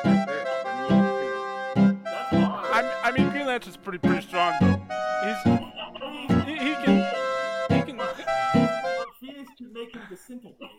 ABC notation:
X:1
M:4/4
L:1/8
Q:1/4=106
K:Cphr
V:1 name="Bandoneon"
(3[=eg] [df] [ce] [Gc]4 [cf] [eg] | [=eg] [ce]2 [df] z2 [dg] [fa] | [da] [e_g]2 [fa] z2 [d=e] [df] | [df] [c=e]2 [df] [ce] [eg]2 [cf] |]
V:2 name="Nylon-string guitar" clef=bass
[C,=E,G,C=E] z2 [C,E,G,CE] z2 [C,E,G,CE] z | [C,=E,G,C=E] z2 [D,F,A,DF] z2 [D,F,A,DF] z | [_G,,D,_G,B,D_G] z2 [F,,B,,F,B,DF] z2 [F,,B,,F,B,DF] z | [G,B,DG] z2 [C,=E,B,C=E] z2 [C,E,B,CE] z |]